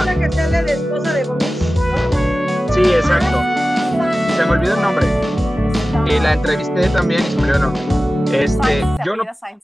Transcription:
0.00 0.11 A1 medium
0.00 2.08 D3 medium
0.00 2.08 D3 loud
0.00 2.11 F#3 medium
0.00 2.08 A3 medium
0.00 2.13 A3 medium
0.00 2.14 D4 loud
0.00 2.14 E4 medium
0.00 2.08 F#4 medium
0.00 2.10 B4 medium
0.16 0.30 D2 medium
0.32 0.49 D2 medium
0.32 open hi-hat medium
0.51 kick medium
0.68 open hi-hat medium
1.04 snare soft
1.04 open hi-hat medium
1.24 closed hi-hat soft
1.40 snare loud
1.40 open hi-hat medium
1.61 1.98 E2 medium
1.61 snare medium
1.76 2.14 B4 medium
1.76 kick medium
1.76 open hi-hat medium
1.96 2.11 B1 medium
1.96 snare soft
2.08 3.87 D3 loud
2.08 8.97 D3 medium
2.08 3.88 F#3 medium
2.08 7.86 B3 medium
2.08 2.47 D4 loud
2.08 7.86 F#4 medium
2.08 8.97 A4 medium
2.08 kick loud
2.08 open hi-hat medium
2.12 2.30 B1 loud
2.12 3.90 A3 medium
2.12 3.91 B4 loud
2.12 2.68 C#5 loud
2.48 2.66 B3 loud
2.48 open hi-hat medium
2.68 3.00 A1 medium
2.68 2.77 A3 medium
2.68 3.23 D5 loud
2.68 closed hi-hat soft
2.84 snare loud
2.84 open hi-hat medium
3.04 3.19 D2 medium
3.04 3.19 D4 loud
3.20 3.39 D2 medium
3.20 3.55 B3 medium
3.20 3.95 F#5 loud
3.20 snare loud
3.20 open hi-hat medium
3.56 3.91 D4 loud
3.56 open hi-hat medium
3.76 snare loud
3.76 open hi-hat medium
3.91 4.24 D3 medium
3.91 4.25 F#3 medium
3.91 4.25 A3 medium
3.91 4.11 B3 loud
3.91 4.26 D4 loud
3.91 4.69 E5 loud
4.13 4.22 A3 medium
4.13 open hi-hat medium
4.27 4.96 D3 medium
4.27 4.97 F#3 medium
4.27 4.98 A3 medium
4.27 4.98 D5 medium
4.27 snare loud
4.27 open hi-hat medium
4.49 4.64 B1 loud
4.49 4.64 D4 loud
4.65 5.00 B3 medium
4.65 5.38 D5 medium
4.65 open hi-hat medium
4.98 6.76 D3 loud
4.98 6.78 F#3 medium
4.98 5.36 D4 loud
4.98 kick loud
4.98 open hi-hat medium
5.02 5.19 B1 loud
5.02 6.79 A3 medium
5.02 6.80 D5 loud
5.23 snare medium
5.37 5.55 B3 loud
5.37 kick medium
5.37 open hi-hat medium
5.57 5.89 A1 medium
5.57 5.67 A3 medium
5.74 snare loud
5.74 open hi-hat medium
5.93 6.08 D2 medium
5.93 6.08 D4 loud
6.10 6.28 D2 medium
6.10 6.44 B3 medium
6.10 open hi-hat medium
6.30 kick loud
6.46 6.80 D4 loud
6.46 open hi-hat medium
6.80 7.00 B1 medium
6.80 7.13 D3 medium
6.80 7.14 F#3 medium
6.80 7.14 A3 medium
6.80 7.00 B3 loud
6.80 7.15 D4 loud
6.80 snare medium
6.80 open hi-hat medium
7.02 7.11 A3 medium
7.02 closed hi-hat soft
7.16 7.86 D3 medium
7.16 7.86 F#3 medium
7.16 7.87 A3 medium
7.16 7.88 C#5 medium
7.16 snare loud
7.16 open hi-hat medium
7.38 7.53 B1 medium
7.38 7.53 D4 loud
7.38 snare medium
7.54 7.89 B3 medium
7.54 kick medium
7.54 open hi-hat medium
7.75 snare medium
7.87 8.97 D3 loud
7.87 8.97 F#3 medium
7.87 8.25 F#4 loud
7.87 8.97 F#4 medium
7.87 kick loud
7.87 open hi-hat medium
7.91 8.08 B1 loud
7.91 8.97 A3 medium
7.91 8.97 D4 loud
8.27 8.45 D4 loud
8.27 open hi-hat medium
8.46 8.78 A1 medium
8.46 8.56 A3 medium
8.46 closed hi-hat soft
8.63 snare loud
8.63 open hi-hat medium
8.82 8.97 D2 medium
8.82 8.97 F#4 loud

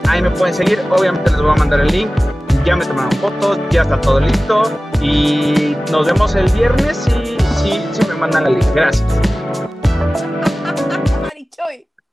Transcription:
0.00 1.23 D3 loud
0.00 1.27 E3 medium
0.00 2.46 D4 medium
0.00 1.25 G4 medium
0.00 2.46 D5 medium
0.05 0.28 A1 loud
0.05 2.47 E3 medium
0.05 1.27 G3 medium
0.05 1.26 A3 medium
0.05 1.25 B3 loud
0.05 kick loud
0.05 closed hi-hat medium
0.05 shaker medium
0.36 shaker soft
0.38 shaker medium
0.53 shaker soft
0.66 snare loud
0.66 closed hi-hat medium
0.66 shaker medium
0.97 closed hi-hat soft
0.97 shaker soft
1.24 1.50 E1 loud
1.24 1.69 D3 medium
1.24 1.70 F#3 medium
1.24 1.70 G#3 medium
1.24 1.71 B3 loud
1.24 2.48 B3 medium
1.24 2.48 G#4 medium
1.24 kick medium
1.24 closed hi-hat medium
1.24 shaker medium
1.57 1.94 E1 loud
1.57 kick loud
1.57 closed hi-hat medium
1.57 shaker medium
1.74 2.30 D3 medium
1.74 2.31 F#3 medium
1.74 2.31 G#3 medium
1.74 2.31 B3 loud
1.89 snare loud
1.89 snare medium
1.89 closed hi-hat medium
1.89 shaker medium
2.17 kick loud
2.17 shaker medium
2.17 shaker soft
2.48 2.73 D2 loud
2.48 3.70 D3 medium
2.48 3.72 F#3 medium
2.48 3.71 F#3 medium
2.48 3.70 A3 medium
2.48 3.71 A3 medium
2.48 3.71 D4 medium
2.48 3.72 D4 loud
2.48 3.70 A4 medium
2.48 6.13 D5 medium
2.48 kick loud
2.48 closed hi-hat loud
2.48 shaker medium
2.80 shaker soft
2.82 shaker medium
2.97 shaker soft
3.11 snare loud
3.11 closed hi-hat medium
3.11 shaker medium
3.42 closed hi-hat medium
3.42 shaker soft
3.71 3.95 G1 loud
3.71 4.15 D3 loud
3.71 4.15 E3 medium
3.71 7.36 E3 medium
3.71 4.16 A3 medium
3.71 4.93 B3 medium
3.71 4.16 B3 loud
3.71 7.36 D4 medium
3.71 6.15 G4 medium
3.71 kick medium
3.71 closed hi-hat medium
3.71 shaker medium
4.03 4.40 G1 loud
4.03 closed hi-hat medium
4.03 shaker medium
4.20 4.75 D3 loud
4.20 4.76 E3 medium
4.20 4.76 A3 medium
4.20 4.77 B3 loud
4.33 snare loud
4.33 snare medium
4.33 closed hi-hat medium
4.33 shaker medium
4.64 shaker medium
4.64 shaker soft
4.93 5.18 A1 loud
4.93 6.12 D3 loud
4.93 6.17 E3 medium
4.93 6.17 G3 medium
4.93 6.15 A3 medium
4.93 6.15 B3 loud
4.93 kick loud
4.93 closed hi-hat medium
4.93 shaker medium
5.12 snare soft
5.25 shaker soft
5.27 shaker medium
5.42 shaker soft
5.55 snare loud
5.55 closed hi-hat medium
5.55 shaker medium
5.87 closed hi-hat medium
5.87 shaker soft
5.87 shaker medium
6.04 shaker soft
6.14 6.40 E1 loud
6.14 6.59 D3 medium
6.14 6.59 F#3 medium
6.14 6.60 G#3 medium
6.14 6.60 B3 loud
6.14 7.38 B3 medium
6.14 7.38 G#4 medium
6.14 7.38 D5 medium
6.14 kick medium
6.14 closed hi-hat medium
6.14 shaker medium
6.47 6.84 E1 loud
6.47 kick loud
6.47 closed hi-hat medium
6.47 shaker medium
6.63 7.20 D3 loud
6.63 7.20 F#3 medium
6.63 7.21 G#3 medium
6.63 7.21 B3 loud
6.78 snare loud
6.78 closed hi-hat medium
6.78 shaker medium
7.07 kick loud
7.07 shaker medium
7.07 shaker soft
7.25 shaker medium
7.37 7.63 D2 loud
7.37 8.93 D3 medium
7.37 8.94 E3 medium
7.37 8.94 F#3 medium
7.37 9.82 F#3 medium
7.37 8.95 A3 loud
7.37 9.82 A3 medium
7.37 7.59 D4 loud
7.37 9.82 F#4 loud
7.37 7.59 C#5 medium
7.37 7.59 F#5 loud
7.37 kick loud
7.37 closed hi-hat loud
7.37 crash loud
7.37 shaker medium
7.56 7.69 D4 medium
7.56 7.69 D5 medium
7.70 7.99 E5 medium
7.70 shaker soft
7.72 7.99 E4 medium
7.72 shaker medium
8.00 8.30 D4 medium
8.00 8.29 D5 medium
8.00 snare loud
8.00 closed hi-hat medium
8.00 shaker medium
8.31 9.37 C#4 medium
8.31 9.36 C#5 medium
8.31 closed hi-hat medium
8.31 shaker medium
8.31 shaker soft
8.61 kick loud
8.61 closed hi-hat medium
8.61 shaker medium
8.93 9.29 A1 medium
8.93 closed hi-hat medium
8.93 shaker medium
9.08 9.65 C#3 medium
9.08 9.65 E3 medium
9.08 9.66 F#3 medium
9.08 9.66 A3 loud
9.08 shaker medium
9.23 snare loud
9.23 closed hi-hat medium
9.23 shaker medium
9.54 shaker soft
9.54 shaker medium
9.83 10.08 E2 loud
9.83 11.29 D3 loud
9.83 11.29 E3 medium
9.83 11.29 G3 medium
9.83 11.29 A3 medium
9.83 10.04 A3 medium
9.83 11.29 B3 loud
9.83 11.29 E4 medium
9.83 11.29 G4 medium
9.83 10.04 G4 loud
9.83 10.04 E5 loud
9.83 kick loud
9.83 closed hi-hat medium
9.83 shaker medium
10.01 10.14 D4 medium
10.01 10.13 D5 medium
10.15 10.43 E4 medium
10.15 10.43 E5 medium
10.15 shaker soft
10.17 shaker medium
10.45 10.73 D4 medium
10.45 10.73 D5 medium
10.45 snare loud
10.45 closed hi-hat medium
10.45 shaker medium
10.77 11.29 C#4 medium
10.77 11.29 C#5 medium
10.77 closed hi-hat medium
10.77 shaker soft
10.77 shaker medium
11.06 kick medium
11.06 closed hi-hat medium
11.06 shaker medium

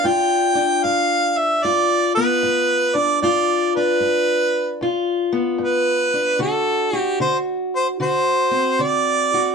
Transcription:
0.00 0.78 G2 medium
0.00 0.55 D4 medium
0.05 1.64 F4 medium
0.05 0.85 G5 loud
0.55 2.94 D4 medium
0.83 1.58 G2 medium
0.83 1.39 F5 loud
1.37 1.65 E5 medium
1.63 2.38 G2 medium
1.63 3.20 F4 medium
1.63 2.15 D5 loud
2.15 3.20 B3 medium
2.15 2.98 B4 loud
2.43 3.17 G2 medium
2.95 3.76 D4 medium
2.95 3.21 D5 medium
3.22 3.97 G2 medium
3.22 4.81 F4 medium
3.22 3.71 D5 medium
3.76 6.13 D4 medium
3.76 4.78 B4 medium
4.00 4.76 G2 medium
4.81 5.56 G2 medium
4.81 6.39 F4 medium
5.33 6.37 B3 medium
5.58 6.35 G2 medium
5.63 6.38 B4 medium
6.14 8.51 D4 medium
6.39 7.15 D3 medium
6.39 6.93 F#4 medium
6.39 6.97 A4 medium
6.93 8.00 F#4 medium
6.93 7.18 G4 medium
7.20 7.95 D3 medium
7.20 7.37 C5 medium
7.76 7.87 C5 medium
8.00 8.75 D3 medium
8.00 9.33 F#4 medium
8.00 8.84 C5 medium
8.51 9.55 C4 medium
8.79 9.54 D3 medium
8.79 9.55 D5 loud
9.34 9.55 F#4 medium

